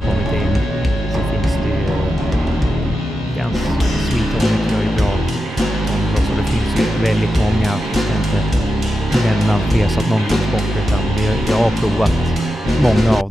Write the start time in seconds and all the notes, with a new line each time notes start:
Already playing: D#1 D#2 A#2 D#3 C#5
0.00 D#5
0.11 floor tom
0.26 floor tom, mid tom
0.40 floor tom
0.55 B1 B2 F#3 B3, kick
0.84 G#1 G#2 D#3 G#3, kick
1.14 floor tom, mid tom
1.44 C#1 C#2 G#2 C#3 C#4 G#4 D#5, kick, floor tom
1.58 floor tom
1.88 floor tom
2.18 floor tom
2.32 D#1 D#2 A#2 D#3, kick, floor tom, mid tom
2.47 floor tom
2.62 E1 E2 B2 E3, kick, floor tom, mid tom
2.90 B1 B2 F#3 B3
3.50 C#1 C#2 G#2 C#3, snare
3.66 floor tom
3.80 C#1 C#2 G#2 C#3, kick, crash
4.11 ride
4.38 A1 A2 E3 A3, ride
4.42 snare
4.69 ride
4.97 E1 E2 B2 E3, kick, ride
5.02 E3
5.28 ride
5.57 G#1 G#2 D#3 G#3, snare, ride
5.87 ride
6.16 C#1 C#2 G#2 C#3, kick, ride
6.47 ride
6.75 A1 A2 E3 A3, snare, ride
7.06 ride
7.34 E1 E2 B2 E3, kick, ride
7.64 ride
7.94 G#1 G#2 D#3 G#3, snare, ride
8.11 snare
8.24 ride
8.52 C#1 C#2 G#2 C#3, kick, ride
8.82 ride
9.11 A1 A2 E3 A3, snare, ride
9.41 ride
9.70 E1 E2 B2 E3, kick, ride
10.00 ride
10.29 G#1 G#2 D#3 G#3, snare, ride
10.59 ride
10.88 C#1 C#2 G#2 C#3, kick, ride
11.18 ride
11.47 A1 A2 E3 A3, snare, ride
11.77 ride
12.06 E1 E2 B2 E3 C#4 G#4 D#5, kick, ride
12.36 ride
12.65 D#1 D#2 A#2 D#3, snare
12.82 snare
12.95 C#1 C#2 G#2 C#3, snare
13.11 snare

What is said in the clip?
kommit in. Sen finns det ju Gans Sweet Tonic gör ju bra tonics också. Det finns ju väldigt många, jag ska inte nämna fler så att någon glöms bort, utan vi, jag har provat många av